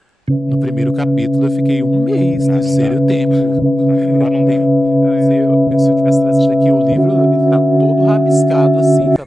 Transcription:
0.28 C#3 C#4 B4
0.32 E5
2.37 C#3 C#4 B4 E5
3.62 C#3 C#4 B4 E5
5.71 C#3 C#4 B4 E5
6.95 D3 C#4 F#4
6.99 E5
9.04 D3 C#4 F#4 E5

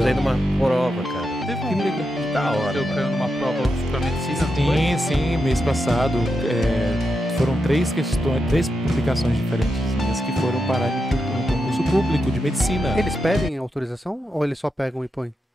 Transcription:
Already playing: G1 G2 D3 G3 G5
0.28 crash
0.67 A#2 F3 A#3
1.04 D3 A3 D4 C6
1.24 A5
1.41 G2 D3 G5
1.62 A5
1.78 D3 A3 D4 G5
1.98 F5
2.17 D5
2.36 F5
2.53 G2 D3 G3 D5
2.92 D5
3.28 D3 A3 D4
3.65 F1 F2 C3 F3, kick, crash
4.02 A5, snare, ride
4.39 C2, snare, ride
4.77 F2 C3 F3 G5, ride
5.07 D5
5.14 C2 F5, kick, ride
5.50 D#2, kick, ride
5.88 A1, snare, ride
6.26 C5, ride
6.62 A#1 A#2 F3 A#3 D5, kick, ride
7.00 ride
7.37 D2, snare, ride
7.75 A#2 F3 A#3, ride
8.12 D#2, kick, ride
8.50 kick, ride
8.86 D2, snare, ride
9.25 ride
9.45 snare
9.62 C2 C3 G3 C4, kick, crash
9.99 A5, snare, ride
10.36 G2, snare, ride
10.74 C3 G3 C4 G5, ride
11.11 G2 F5, kick, ride
11.48 A#2 A5, kick, ride
11.85 D2, snare, ride
12.23 ride
12.44 snare
12.60 D#1 D#2 A#2 D#3 G5, kick, ride
12.98 ride
13.15 F5
13.34 G1 D#5, snare, ride

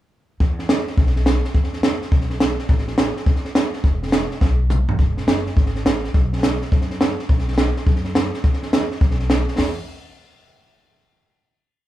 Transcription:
0.40 E2, kick, snare
0.59 snare
0.69 snare, hi-hat pedal
0.87 snare
0.97 B1, kick, snare
1.07 snare
1.16 snare
1.26 snare, hi-hat pedal
1.44 snare
1.54 E2, kick, snare
1.64 snare
1.73 snare
1.83 snare, hi-hat pedal
2.02 snare
2.12 B1, kick, snare
2.21 snare
2.30 snare
2.40 snare, hi-hat pedal
2.59 snare
2.69 A1, kick, snare
2.78 snare
2.88 snare
2.98 snare, hi-hat pedal
3.17 snare
3.26 E2, kick, snare
3.36 snare
3.45 snare
3.55 snare, hi-hat pedal
3.73 snare
3.84 E1, kick, snare
4.03 snare
4.08 snare
4.12 snare, hi-hat pedal
4.31 snare
4.41 B1, kick, snare
4.70 hi-hat pedal, mid tom
4.89 floor tom
4.99 E1, kick, snare
5.17 snare
5.27 F#1, snare, hi-hat pedal
5.46 snare
5.56 G#1, kick, snare
5.66 snare
5.75 snare
5.85 A1, snare, hi-hat pedal
6.04 snare
6.14 B1, kick, snare
6.33 snare
6.38 snare
6.43 snare, hi-hat pedal
6.62 snare
6.72 F#2, kick, snare
6.81 snare
6.91 snare
7.01 snare, hi-hat pedal
7.19 snare
7.29 B1, kick, snare
7.39 snare
7.48 snare
7.53 snare
7.58 snare, hi-hat pedal
7.77 snare
7.87 F#2, kick, snare
7.96 snare
8.05 snare
8.15 snare, hi-hat pedal
8.34 snare
8.44 E2, kick, snare
8.53 snare
8.63 snare
8.73 snare, hi-hat pedal
8.91 snare
9.01 B1, kick, snare
9.11 snare
9.19 snare
9.30 snare, hi-hat pedal
9.48 snare
9.58 E2, snare, open hi-hat

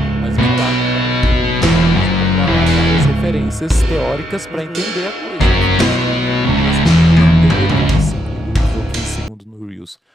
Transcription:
Already playing: C#1 C#2
0.38 B1 B2 B3
0.57 crash
1.23 kick
1.62 E1 E2 E3, snare, crash
1.94 F#1 F#2 F#3
2.46 E1 E2 E3
2.66 crash
2.99 C#1 C#2
3.70 kick, crash
4.75 crash
5.40 F#1 F#2 F#3, kick
5.79 B1 B2 B3, snare, crash
6.45 C#1 C#2 C#3
6.84 E1 E2 E3, snare
7.17 high tom
7.50 G1 G2 G3, mid tom
7.70 C#1 C#2 C#3, floor tom
7.89 C#1, kick, ride
8.55 C#1, kick, ride
8.94 ride

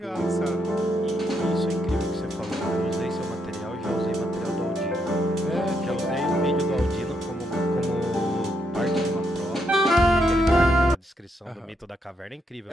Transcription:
0.15 F2 F3 G3 E4, open hi-hat
0.19 A4
0.46 closed hi-hat
0.65 G3 A3 F4, open hi-hat
0.69 A4
0.77 open hi-hat
1.08 closed hi-hat
1.18 snare
1.27 snare, open hi-hat
1.39 F2 F3 G3 E4 A4, open hi-hat
1.70 closed hi-hat
1.89 F3 D4, kick, open hi-hat
1.93 G4
2.01 open hi-hat
2.31 closed hi-hat
2.42 snare
2.50 snare, open hi-hat
2.61 F2 F3 G3 E4 A4, open hi-hat
2.92 closed hi-hat
3.11 open hi-hat
3.23 open hi-hat
3.53 closed hi-hat
3.83 F2 F3 G3 E4 A4, open hi-hat
4.14 closed hi-hat
4.33 open hi-hat
4.45 F3 D4 G4, open hi-hat
4.62 E5
4.76 D5, closed hi-hat
4.91 C5, open hi-hat
5.06 F2 F3 G3 D4 A4, open hi-hat
5.37 closed hi-hat
5.54 D3 G3 C4 G4
5.67 open hi-hat
5.89 C5
5.99 D5, closed hi-hat
6.09 G5
6.17 A5, open hi-hat
6.23 F2 F3
6.28 G3 D4, open hi-hat
6.35 A4
6.60 closed hi-hat
6.78 kick, open hi-hat
6.90 open hi-hat
7.21 closed hi-hat
7.40 open hi-hat
7.51 F2 F3 G3 D4 A4, open hi-hat
7.83 closed hi-hat
8.02 open hi-hat
8.12 D3 G3 C4 G4, open hi-hat
8.44 closed hi-hat
8.75 F2 F3 G3 D4 A4, open hi-hat
8.86 snare
8.95 snare
9.05 closed hi-hat
9.24 open hi-hat
9.36 open hi-hat
9.55 snare
9.69 G4 G5
9.85 F5, snare
9.90 F4
9.97 F1, kick, ride
10.16 E5
10.21 E4
10.28 closed hi-hat
10.47 C3 F3 B3 F4 G4 F5, kick, ride
10.51 F4
10.60 C2
10.90 D5, closed hi-hat

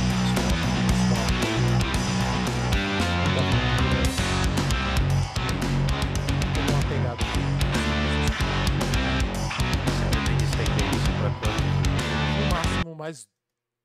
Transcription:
Already playing: B1 F#3
0.00 B2 F#3
0.10 B1 B2 F#3, crash
0.34 B1 B2 F#3, snare, crash
0.49 E2 E3 B3, kick
0.62 B1 B2 F#3, crash
0.76 B1 B2 F#3
0.88 B1 B2 F#3, kick, crash
1.14 B1 B2 F#3, crash
1.26 B1 B2 F#3, kick
1.41 A2 A3 E4, snare, crash
1.54 B1 B2 F#3
1.68 crash
1.80 C2 C3 G3, kick
1.93 B1 B2 F#3, kick, crash
2.06 B1 B2 F#3
2.20 B1 B2 F#3, crash
2.33 B1 B2 F#3
2.46 B1 B2 F#3, snare, crash
2.72 G2 G3 D4 G4, kick, crash
2.99 F2 F3 C4 F4, snare
3.25 F#2 F#3 C#4 F#4, high tom
3.39 high tom
3.52 B1 B2 F#3 B3, mid tom
3.78 C2 C3 G3 C4, floor tom
3.92 floor tom
4.05 kick, crash
4.17 F#1 F#2 C#3 F#3, kick
4.44 F#1 F#2 C#3, kick
4.57 F#1 F#2 C#3, snare, crash
4.70 C2 C3 G3 C4, kick
4.96 F#1 F#2 C#3, kick
5.10 crash
5.36 B1 B2 F#3, kick
5.49 F#1 F#2 C#3, kick
5.61 F#1 F#2 C#3, snare, crash
5.88 C#2 C#3 G#3, kick
6.02 F#1 F#2 C#3, kick
6.15 kick, crash
6.28 F#1 F#2 C#3, kick
6.41 F#1 F#2 C#3, kick
6.55 F#1 F#2 C#3, kick
6.68 F#1 F#2 C#3, snare, crash
6.82 F#1 F#2 C#3, kick
7.21 A1 A2 E3, kick, crash
7.34 F#1 F#2 C#3, kick
7.60 F#1 F#2 C#3, kick
7.73 D2 D3 A3 D4, snare, crash
8.27 kick, crash
8.41 F#1 F#2 C#3 F#3, kick
8.67 F#1 F#2 C#3, kick
8.80 F#1 F#2 C#3, snare, crash
8.93 C2 C3 G3 C4, kick
9.20 F#1 F#2 C#3, kick
9.34 crash
9.59 B1 B2 F#3, kick
9.72 F#1 F#2 C#3, kick
9.86 F#1 F#2 C#3, snare, crash
10.12 C#2 C#3 G#3, kick
10.26 F#1 F#2 C#3, kick
10.40 kick, crash
10.53 F#1 F#2 C#3, kick
10.65 F#1 F#2 C#3, kick
10.78 F#1 F#2 C#3, kick
10.91 F#1 F#2 C#3, snare, crash
10.95 F#2 C#3
11.04 F#1 F#2 C#3, kick
11.43 A1 A2 E3, kick, crash
11.56 F#1 F#2 C#3, kick
11.83 F#1 F#2 C#3, kick
11.96 D2 D3 A3 D4, snare, crash
12.51 kick, crash
12.63 F#1 F#2 C#3 F#3, kick

